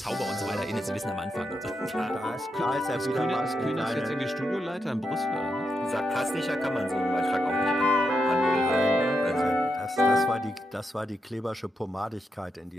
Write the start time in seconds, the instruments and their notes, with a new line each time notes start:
0.09 bassoon G2, french horn G3, oboe D4, clarinet E5, flute G5
0.25 bassoon G2, french horn B3, oboe G4
0.40 bassoon G2, french horn D4, oboe B4
0.56 bassoon G2, french horn B3, oboe G4, flute B5
0.71 bassoon G2, french horn G3, oboe D4, clarinet D5, flute A5
0.87 bassoon G2, french horn B3, oboe G4
1.02 bassoon G2, french horn D4, oboe B4, flute G5
1.33 bassoon F#2, french horn A3, oboe F#4, clarinet B4, flute D5
1.49 bassoon F#2, french horn C4, oboe A4
1.64 bassoon F#2, french horn D4, oboe C5, flute E5
1.78 bassoon F#2, french horn C4, oboe A4
1.93 bassoon F#2, french horn A3, oboe F#4, clarinet A4, flute F#5
2.08 bassoon F#2, french horn C4, oboe A4, flute G5
2.22 bassoon F#2, french horn D4, oboe C5, flute B5
2.39 flute A5
2.53 bassoon G2, french horn D4, clarinet G4, oboe B4, flute B5
2.85 flute G5
3.15 bassoon C3, french horn C4, oboe A4, flute F#5
3.63 flute E5
3.77 bassoon D3, french horn B3, oboe G4, clarinet B4, flute D5
4.41 bassoon D3, french horn B3, oboe F#4
4.72 french horn A3
5.03 bassoon G2, french horn B3, oboe D4, clarinet E5, flute G5
5.36 flute A5
5.52 flute B5
5.66 clarinet D5, flute A5
5.98 flute G5
6.28 bassoon F#2, french horn C4, oboe D4, clarinet B4, flute D5
6.59 flute E5
6.89 french horn C4, oboe D4, clarinet A4, flute F#5
7.49 bassoon G2, french horn B3, oboe D4, clarinet B4, flute G5
7.66 flute A5
7.80 flute C6
7.97 flute B5
8.09 bassoon C3, french horn C4, oboe E4, clarinet C5, flute A5
8.42 oboe F#4
8.56 flute G5
8.70 bassoon D3, french horn B3, oboe G4, flute E5
9.01 flute D5
9.33 bassoon D3, french horn C4, clarinet A4, oboe A4, flute F#5
9.97 bassoon G2, french horn B3, clarinet G4, flute G5, oboe G5